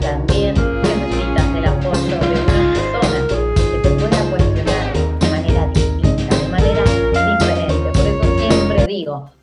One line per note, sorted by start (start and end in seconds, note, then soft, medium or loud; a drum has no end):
0.00 0.23 C2 medium
0.00 0.21 D#4 medium
0.00 0.21 F#4 medium
0.00 0.21 A#4 medium
0.00 0.21 C#5 medium
0.00 closed hi-hat medium
0.28 0.51 C#2 medium
0.28 1.07 C#3 medium
0.28 0.48 C#4 loud
0.28 2.17 C#4 medium
0.28 0.48 F4 loud
0.28 2.17 F4 medium
0.28 0.48 G#4 loud
0.28 2.17 G#4 medium
0.28 0.48 C5 loud
0.28 kick loud
0.28 closed hi-hat medium
0.28 tambourine medium
0.55 0.78 G#1 medium
0.55 0.82 A#3 loud
0.55 0.75 C#4 medium
0.55 0.75 F4 medium
0.55 0.76 G#4 medium
0.55 0.76 C5 medium
0.55 kick loud
0.55 closed hi-hat medium
0.82 1.05 C2 medium
0.82 0.93 G#3 medium
0.82 0.97 G#3 medium
0.82 1.02 C#4 medium
0.82 0.93 C#4 medium
0.82 0.97 C#4 medium
0.82 1.02 F4 medium
0.82 0.94 F4 medium
0.82 1.02 G#4 medium
0.82 0.97 A#4 medium
0.82 0.94 C5 medium
0.82 1.03 C#5 loud
0.82 snare loud
0.82 closed hi-hat medium
0.82 tambourine medium
0.97 1.10 C4 medium
0.97 1.10 G#4 medium
1.09 1.33 A#1 medium
1.09 1.37 G#3 medium
1.09 1.29 C#4 medium
1.09 1.90 C#4 loud
1.09 1.30 F4 medium
1.09 1.37 F4 medium
1.09 1.30 G#4 medium
1.09 1.30 A#4 medium
1.09 closed hi-hat medium
1.37 1.60 G#1 medium
1.37 1.57 C#4 medium
1.37 1.51 D#4 medium
1.37 1.57 F4 medium
1.37 1.57 G#4 medium
1.37 1.57 C5 medium
1.37 kick loud
1.37 closed hi-hat medium
1.37 tambourine medium
1.53 2.31 F3 medium
1.53 2.30 C#4 medium
1.65 1.88 C#3 medium
1.65 1.84 C#4 medium
1.65 1.84 F4 medium
1.65 1.85 G#4 medium
1.65 1.85 C#5 medium
1.65 kick medium
1.65 closed hi-hat medium
1.80 snare soft
1.92 2.15 C#2 medium
1.92 2.02 G#3 medium
1.92 2.12 C#4 loud
1.92 2.03 C#4 medium
1.92 2.12 F4 loud
1.92 2.03 F4 medium
1.92 2.12 G#4 medium
1.92 2.12 C5 loud
1.92 2.03 C5 loud
1.92 tambourine loud
2.08 snare medium
2.20 2.43 C2 medium
2.20 2.39 C#4 medium
2.20 2.39 F4 medium
2.20 2.81 F4 loud
2.20 2.39 G#4 medium
2.20 2.40 C#5 medium
2.20 snare medium
2.34 snare medium
2.46 2.70 C#2 medium
2.46 3.25 C#3 medium
2.46 2.66 D#4 medium
2.46 2.87 D#4 medium
2.46 2.67 F4 medium
2.46 2.87 F4 medium
2.46 2.67 G#4 medium
2.46 2.87 G#4 loud
2.46 2.67 C#5 loud
2.46 kick loud
2.46 crash medium
2.46 tambourine medium
2.74 2.97 G#1 medium
2.74 2.94 D#4 medium
2.74 2.94 F4 medium
2.74 2.94 G#4 medium
2.74 2.94 D#5 medium
2.74 closed hi-hat medium
2.79 3.04 C5 loud
3.02 3.25 C2 medium
3.02 3.12 G#3 medium
3.02 3.21 D#4 medium
3.02 3.12 D#4 medium
3.02 3.22 F4 medium
3.02 3.13 F4 medium
3.02 3.22 G#4 medium
3.02 3.22 C5 medium
3.02 3.13 C#5 loud
3.02 snare loud
3.02 closed hi-hat medium
3.02 tambourine medium
3.06 3.36 A#4 medium
3.15 closed hi-hat soft
3.29 3.53 A#1 medium
3.29 3.49 D#4 medium
3.29 3.49 F4 medium
3.29 3.49 G#4 medium
3.29 3.50 C#5 medium
3.29 closed hi-hat medium
3.34 4.42 G#4 loud
3.56 3.79 G#1 loud
3.56 3.76 D#4 medium
3.56 3.76 F4 medium
3.56 3.77 G#4 medium
3.56 3.77 C5 medium
3.56 kick medium
3.56 closed hi-hat medium
3.56 tambourine medium
3.84 4.06 C#3 medium
3.84 4.04 D#4 medium
3.84 4.04 F4 medium
3.84 4.04 G#4 medium
3.84 4.04 C#5 medium
3.84 kick medium
3.84 closed hi-hat medium
3.98 snare soft
3.98 closed hi-hat soft
4.11 4.34 C#2 medium
4.11 4.22 G#3 medium
4.11 4.31 D#4 loud
4.11 4.22 D#4 medium
4.11 4.31 F4 loud
4.11 4.22 F4 medium
4.11 4.31 G#4 loud
4.11 4.31 C5 loud
4.11 4.22 C#5 medium
4.11 snare loud
4.11 closed hi-hat medium
4.11 tambourine loud
4.39 4.61 G1 medium
4.39 4.58 D#4 loud
4.39 4.59 F4 medium
4.39 4.59 G#4 medium
4.39 4.59 C#5 loud
4.39 kick loud
4.39 closed hi-hat medium
4.55 snare soft
4.66 4.89 G#1 loud
4.66 5.45 G#2 medium
4.66 4.86 C4 loud
4.66 5.06 C4 medium
4.66 5.06 D#4 loud
4.66 4.86 D#4 medium
4.66 5.06 G#4 loud
4.66 4.86 G#4 medium
4.66 4.86 C5 loud
4.66 closed hi-hat medium
4.66 tambourine medium
4.94 5.17 D#2 medium
4.94 5.13 C4 medium
4.94 5.13 D#4 medium
4.94 5.13 G#4 medium
4.94 5.14 A#4 medium
4.94 closed hi-hat medium
5.21 5.44 F2 medium
5.21 5.31 C4 medium
5.21 5.41 C4 medium
5.21 5.41 D#4 medium
5.21 5.31 D#4 medium
5.21 5.31 G#4 medium
5.21 5.41 G#4 medium
5.21 5.32 C5 medium
5.21 5.41 D#5 medium
5.21 snare loud
5.21 closed hi-hat medium
5.21 tambourine medium
5.36 closed hi-hat soft
5.48 5.71 D#2 medium
5.48 5.68 C4 medium
5.48 5.68 D#4 medium
5.48 5.68 G#4 medium
5.48 5.68 A#4 loud
5.48 kick loud
5.48 closed hi-hat medium
5.75 5.98 D#2 medium
5.75 5.95 C4 medium
5.75 5.95 D#4 medium
5.75 5.95 G#4 medium
5.75 5.96 A#4 loud
5.75 kick medium
5.75 closed hi-hat medium
5.75 tambourine medium
6.02 6.26 G#2 loud
6.02 6.22 C4 medium
6.02 6.23 D#4 medium
6.02 6.23 G#4 medium
6.02 6.23 D#5 loud
6.02 kick medium
6.02 closed hi-hat medium
6.18 snare soft
6.18 closed hi-hat soft
6.30 6.53 G#1 medium
6.30 6.40 C4 medium
6.30 6.50 C4 loud
6.30 6.50 D#4 loud
6.30 6.41 D#4 medium
6.30 6.50 G#4 loud
6.30 6.41 G#4 loud
6.30 6.51 C5 loud
6.30 6.41 C5 loud
6.30 snare loud
6.30 closed hi-hat medium
6.30 tambourine loud
6.57 6.81 A1 medium
6.57 6.77 C4 medium
6.57 6.77 D#4 medium
6.57 6.77 G#4 medium
6.57 6.77 A#4 medium
6.57 kick medium
6.57 closed hi-hat medium
6.62 7.11 A#4 loud
6.73 snare soft
6.85 7.08 A#1 loud
6.85 7.64 A#2 medium
6.85 7.24 C#4 loud
6.85 7.05 C#4 loud
6.85 7.24 F4 medium
6.85 7.05 F4 medium
6.85 7.24 A#4 loud
6.85 7.05 A#4 medium
6.85 7.05 C#5 loud
6.85 kick loud
6.85 closed hi-hat loud
6.85 tambourine medium
7.11 7.34 F2 medium
7.11 7.32 C#4 medium
7.11 7.32 F4 medium
7.11 7.32 A#4 medium
7.11 7.32 D#5 medium
7.11 closed hi-hat medium
7.16 7.44 F5 loud
7.40 7.62 F2 medium
7.40 7.50 C#4 medium
7.40 7.60 C#4 medium
7.40 7.59 F4 medium
7.40 7.50 F4 medium
7.40 7.60 A#4 medium
7.40 7.50 A#4 medium
7.40 7.60 C#5 medium
7.40 7.51 C#5 medium
7.40 7.69 D#5 loud
7.40 snare loud
7.40 closed hi-hat medium
7.40 tambourine loud
7.55 closed hi-hat soft
7.68 7.90 D#2 medium
7.68 7.87 C#4 medium
7.68 7.87 F4 medium
7.68 7.87 A#4 medium
7.68 7.88 C5 medium
7.68 8.81 C#5 loud
7.68 closed hi-hat medium
7.94 8.17 C#2 medium
7.94 8.14 C#4 medium
7.94 8.15 F4 medium
7.94 8.15 A#4 medium
7.94 8.15 C#5 medium
7.94 kick loud
7.94 closed hi-hat loud
7.94 tambourine medium
8.22 8.45 F2 medium
8.22 8.42 C#4 medium
8.22 8.42 F4 medium
8.22 8.42 A#4 medium
8.22 8.42 C#5 medium
8.22 kick medium
8.22 closed hi-hat medium
8.37 snare soft
8.37 closed hi-hat soft
8.49 8.72 F1 medium
8.49 8.59 C#4 medium
8.49 8.69 C#4 loud
8.49 8.59 F4 loud
8.49 8.69 F4 loud
8.49 8.69 A#4 loud
8.49 8.60 A#4 medium
8.49 8.60 C#5 loud
8.49 8.70 D#5 loud
8.49 snare loud
8.49 closed hi-hat medium
8.49 tambourine loud
8.64 8.77 D#4 medium
8.77 8.86 C2 medium
8.77 8.86 G#3 medium
8.77 8.86 C#4 medium
8.77 8.86 F4 medium
8.77 8.86 A#4 medium
8.77 8.86 C#5 loud
8.77 kick loud
8.77 closed hi-hat medium